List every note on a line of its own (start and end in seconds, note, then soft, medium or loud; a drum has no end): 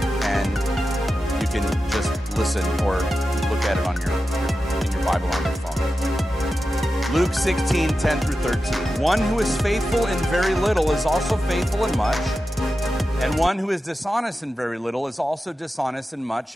0.02 0.32 G#1 loud
0.02 0.32 C4 medium
0.02 0.32 G4 medium
0.02 0.32 G#4 medium
0.02 0.32 A#4 medium
0.02 0.32 G5 medium
0.02 closed hi-hat medium
0.23 clap loud
0.23 closed hi-hat medium
0.34 0.42 G#1 loud
0.34 0.43 C4 medium
0.34 0.42 G4 medium
0.34 0.42 G#4 medium
0.34 0.42 A#4 medium
0.34 0.42 D#5 medium
0.34 0.43 D#5 loud
0.44 0.53 G#1 loud
0.44 0.53 C4 medium
0.44 0.53 G4 medium
0.44 0.53 G#4 medium
0.44 0.53 A#4 medium
0.44 0.53 C5 medium
0.44 kick loud
0.44 closed hi-hat medium
0.56 0.75 G#1 loud
0.56 0.74 C4 medium
0.56 0.74 G4 medium
0.56 0.74 G#4 medium
0.56 0.74 A#4 medium
0.56 0.74 F5 loud
0.56 closed hi-hat soft
0.56 high woodblock medium
0.61 closed hi-hat medium
0.66 closed hi-hat medium
0.77 1.10 G#1 loud
0.77 1.06 C4 medium
0.77 1.06 G4 medium
0.77 1.06 G#4 medium
0.77 1.06 A#4 medium
0.77 1.06 F5 loud
0.87 closed hi-hat soft
0.91 closed hi-hat medium
0.94 closed hi-hat medium
1.08 1.39 C#2 loud
1.08 1.38 F4 medium
1.08 1.38 G#4 medium
1.08 1.38 D#5 loud
1.08 kick loud
1.08 closed hi-hat medium
1.30 closed hi-hat medium
1.41 1.70 C#2 loud
1.41 1.70 F5 medium
1.41 kick loud
1.41 closed hi-hat soft
1.46 closed hi-hat medium
1.51 closed hi-hat medium
1.62 closed hi-hat soft
1.67 closed hi-hat medium
1.72 2.02 C#2 loud
1.72 2.02 F4 medium
1.72 2.02 G#4 medium
1.72 2.02 C5 medium
1.72 2.02 G#5 medium
1.72 kick loud
1.72 closed hi-hat medium
1.94 clap loud
1.94 closed hi-hat medium
2.05 2.11 C#2 loud
2.05 2.13 C#4 medium
2.05 2.13 F4 medium
2.05 2.13 G#4 medium
2.05 2.13 C5 medium
2.05 2.13 D#5 loud
2.05 2.13 D#5 medium
2.15 kick medium
2.15 closed hi-hat medium
2.26 closed hi-hat soft
2.31 closed hi-hat medium
2.36 2.76 C#2 loud
2.36 2.76 C#4 medium
2.36 2.76 F4 medium
2.36 2.76 G#4 medium
2.36 2.76 C5 medium
2.36 2.76 D#5 medium
2.36 closed hi-hat medium
2.57 closed hi-hat soft
2.61 closed hi-hat medium
2.64 closed hi-hat medium
2.79 3.09 C#2 loud
2.79 3.08 C#4 loud
2.79 3.08 G#4 medium
2.79 3.08 D#5 loud
2.79 kick loud
2.79 closed hi-hat medium
3.00 closed hi-hat medium
3.11 3.40 C#2 loud
3.11 3.40 C#4 medium
3.11 3.40 F4 medium
3.11 3.40 G#4 medium
3.11 3.40 C5 medium
3.11 3.40 F5 medium
3.11 closed hi-hat soft
3.16 closed hi-hat medium
3.21 closed hi-hat medium
3.32 closed hi-hat soft
3.37 closed hi-hat medium
3.42 3.73 C#2 loud
3.42 3.72 C#4 medium
3.42 3.72 F4 medium
3.42 3.72 G#4 medium
3.42 3.72 C5 medium
3.42 3.72 G#5 medium
3.42 closed hi-hat medium
3.64 clap loud
3.64 closed hi-hat medium
3.75 3.81 C#2 loud
3.75 3.84 C#4 medium
3.75 3.84 F4 medium
3.75 3.84 G#4 medium
3.75 3.84 C5 medium
3.75 3.83 D#5 medium
3.75 3.84 D#5 loud
3.85 kick loud
3.85 closed hi-hat medium
3.96 closed hi-hat soft
3.96 high woodblock medium
4.01 closed hi-hat medium
4.06 4.47 C2 loud
4.06 4.46 C#4 medium
4.06 4.46 G4 medium
4.06 4.46 A#4 medium
4.06 4.46 C5 medium
4.06 4.46 E5 medium
4.06 closed hi-hat medium
4.28 closed hi-hat soft
4.31 closed hi-hat medium
4.35 closed hi-hat medium
4.49 4.79 C2 loud
4.49 4.79 E5 loud
4.49 kick loud
4.49 closed hi-hat medium
4.70 closed hi-hat medium
4.81 5.11 C2 loud
4.81 5.10 G5 medium
4.81 kick loud
4.81 closed hi-hat soft
4.86 closed hi-hat medium
4.91 closed hi-hat medium
5.03 closed hi-hat soft
5.08 closed hi-hat medium
5.13 5.43 C2 medium
5.13 5.42 C#4 medium
5.13 5.42 G4 medium
5.13 5.42 A#5 medium
5.13 kick loud
5.13 closed hi-hat medium
5.34 clap loud
5.34 closed hi-hat medium
5.45 5.52 C2 loud
5.45 5.54 C#4 medium
5.45 5.54 G4 medium
5.45 5.54 A#4 medium
5.45 5.54 C5 medium
5.45 5.54 E5 medium
5.55 kick medium
5.55 closed hi-hat medium
5.67 closed hi-hat soft
5.72 closed hi-hat medium
5.76 6.17 C2 loud
5.76 6.17 C#4 medium
5.76 6.17 G4 medium
5.76 6.17 A#4 medium
5.76 6.17 C5 medium
5.76 6.17 E5 medium
5.76 closed hi-hat medium
5.98 closed hi-hat soft
6.01 closed hi-hat medium
6.05 closed hi-hat medium
6.19 6.49 C2 loud
6.19 6.49 C#4 loud
6.19 6.49 E5 loud
6.19 kick loud
6.19 closed hi-hat medium
6.40 closed hi-hat medium
6.51 6.81 C2 loud
6.51 6.80 C#4 medium
6.51 6.80 G4 medium
6.51 6.80 A#4 medium
6.51 6.80 C5 medium
6.51 6.80 G5 medium
6.51 kick medium
6.51 closed hi-hat medium
6.57 closed hi-hat medium
6.62 closed hi-hat medium
6.73 closed hi-hat soft
6.78 closed hi-hat medium
6.83 7.13 C2 loud
6.83 7.13 C#4 medium
6.83 7.13 G4 medium
6.83 7.13 A#4 medium
6.83 7.13 C5 medium
6.83 7.13 A#5 medium
6.83 closed hi-hat medium
7.04 clap loud
7.04 closed hi-hat medium
7.15 7.23 C2 loud
7.15 7.23 C#4 medium
7.15 7.23 G4 medium
7.15 7.23 A#4 medium
7.15 7.23 C5 medium
7.15 7.23 E5 loud
7.15 7.23 E5 medium
7.25 7.34 C2 loud
7.25 7.34 C#4 medium
7.25 7.34 G4 medium
7.25 7.34 A#4 medium
7.25 7.34 C5 medium
7.25 7.34 E5 medium
7.25 kick loud
7.25 closed hi-hat medium
7.36 7.56 C2 loud
7.36 7.55 C#4 loud
7.36 7.55 G4 medium
7.36 7.55 A#4 medium
7.36 7.55 C5 medium
7.36 7.55 G5 loud
7.36 closed hi-hat medium
7.36 high woodblock medium
7.42 closed hi-hat medium
7.47 closed hi-hat medium
7.58 7.91 C2 medium
7.58 7.87 C#4 medium
7.58 7.87 G4 medium
7.58 7.87 A#4 medium
7.58 7.87 C5 medium
7.58 7.87 G5 loud
7.68 closed hi-hat medium
7.72 closed hi-hat medium
7.75 closed hi-hat medium
7.89 8.19 F1 medium
7.89 8.19 C4 loud
7.89 8.19 F4 medium
7.89 8.19 G4 medium
7.89 8.19 G#4 medium
7.89 8.19 D#5 loud
7.89 kick loud
7.89 closed hi-hat medium
8.10 closed hi-hat medium
8.22 8.51 F1 loud
8.22 8.51 C4 medium
8.22 8.51 F4 medium
8.22 8.51 G4 medium
8.22 8.51 F5 medium
8.22 kick loud
8.22 closed hi-hat medium
8.27 closed hi-hat medium
8.32 closed hi-hat medium
8.43 closed hi-hat medium
8.48 closed hi-hat medium
8.53 8.83 F1 loud
8.53 8.83 C4 medium
8.53 8.83 G4 medium
8.53 8.83 G#4 medium
8.53 8.83 G5 medium
8.53 kick loud
8.53 closed hi-hat medium
8.64 8.83 D#5 loud
8.74 clap loud
8.74 closed hi-hat medium
8.85 8.92 F1 loud
8.85 8.94 C4 medium
8.85 8.94 F4 medium
8.85 8.94 G4 medium
8.85 8.94 G#4 medium
8.85 9.01 D#5 medium
8.85 8.94 D#5 loud
8.85 8.94 D#5 medium
8.96 kick medium
8.96 closed hi-hat medium
9.07 9.22 D#5 loud
9.07 closed hi-hat medium
9.12 closed hi-hat medium
9.17 9.57 F1 medium
9.17 9.57 C4 medium
9.17 9.57 F4 medium
9.17 9.57 G4 medium
9.17 9.57 G#4 medium
9.17 9.57 D#5 medium
9.17 closed hi-hat medium
9.38 closed hi-hat medium
9.42 closed hi-hat medium
9.45 closed hi-hat medium
9.59 9.90 F1 loud
9.59 9.89 G#4 medium
9.59 9.89 D#5 loud
9.59 kick loud
9.59 closed hi-hat medium
9.81 closed hi-hat medium
9.92 10.21 F1 loud
9.92 10.21 C4 medium
9.92 10.21 F4 medium
9.92 10.21 G4 medium
9.92 10.21 G#4 medium
9.92 10.21 F5 medium
9.92 closed hi-hat medium
9.97 closed hi-hat medium
10.02 closed hi-hat medium
10.13 closed hi-hat medium
10.18 closed hi-hat medium
10.23 10.53 F1 loud
10.23 10.53 C4 medium
10.23 10.53 F4 medium
10.23 10.53 G4 medium
10.23 10.53 G#4 medium
10.23 10.53 G5 medium
10.23 closed hi-hat medium
10.34 10.50 F5 medium
10.44 clap loud
10.44 closed hi-hat medium
10.56 10.62 F1 loud
10.56 10.64 C4 medium
10.56 10.64 F4 medium
10.56 10.64 G4 medium
10.56 10.64 G#4 medium
10.56 10.64 D#5 loud
10.56 10.64 D#5 medium
10.66 kick loud
10.66 closed hi-hat medium
10.77 10.83 D#5 medium
10.77 closed hi-hat medium
10.77 high woodblock medium
10.82 closed hi-hat medium
10.87 11.28 F1 medium
10.87 11.27 C4 medium
10.87 11.27 F4 medium
10.87 11.27 G4 medium
10.87 11.27 G#4 medium
10.87 10.94 D#5 medium
10.87 11.27 D#5 medium
10.87 closed hi-hat medium
11.08 closed hi-hat medium
11.12 closed hi-hat medium
11.15 closed hi-hat medium
11.30 11.60 G#1 loud
11.30 11.59 C4 loud
11.30 11.59 G#4 medium
11.30 11.59 A#4 medium
11.30 11.59 D#5 loud
11.30 kick loud
11.30 closed hi-hat medium
11.51 closed hi-hat medium
11.62 11.91 G#1 loud
11.62 11.91 C4 medium
11.62 11.91 G#4 medium
11.62 11.91 F5 medium
11.62 kick loud
11.62 closed hi-hat medium
11.67 closed hi-hat medium
11.72 closed hi-hat medium
11.83 closed hi-hat medium
11.88 closed hi-hat medium
11.93 12.24 G#1 loud
11.93 12.23 C4 medium
11.93 12.23 G4 medium
11.93 12.23 G#4 medium
11.93 12.23 A#4 medium
11.93 12.23 G5 medium
11.93 kick loud
11.93 closed hi-hat medium
12.05 12.24 D#5 loud
12.15 clap loud
12.15 closed hi-hat medium
12.26 12.32 G#1 loud
12.26 12.35 C4 medium
12.26 12.35 G4 medium
12.26 12.35 G#4 medium
12.26 12.35 A#4 medium
12.26 12.42 D#5 loud
12.26 12.35 D#5 medium
12.26 12.35 D#5 loud
12.36 kick medium
12.36 closed hi-hat medium
12.47 closed hi-hat medium
12.52 closed hi-hat medium
12.57 12.98 G#1 loud
12.57 12.97 C4 medium
12.57 12.97 G4 medium
12.57 12.97 G#4 medium
12.57 12.97 A#4 medium
12.57 12.97 D#5 medium
12.57 closed hi-hat medium
12.68 12.84 D#5 medium
12.78 closed hi-hat soft
12.82 closed hi-hat medium
12.86 closed hi-hat medium
13.00 13.30 G#1 loud
13.00 13.30 C4 loud
13.00 13.30 G4 medium
13.00 13.30 G#4 medium
13.00 13.30 A#4 medium
13.00 13.30 D#5 loud
13.00 kick loud
13.00 closed hi-hat medium
13.21 closed hi-hat medium
13.32 13.47 G#1 loud
13.32 13.47 C4 medium
13.32 13.47 G4 medium
13.32 13.47 G#4 medium
13.32 13.47 A#4 medium
13.32 13.47 F5 medium
13.32 kick medium
13.32 closed hi-hat medium
13.37 closed hi-hat medium
13.42 closed hi-hat medium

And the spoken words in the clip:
and you can just listen or look at it on your, your, in your Bible or on your phone. Luke 16, 10 through 13. One who is faithful in very little is also faithful in much, and one who is dishonest in very little is also dishonest in much.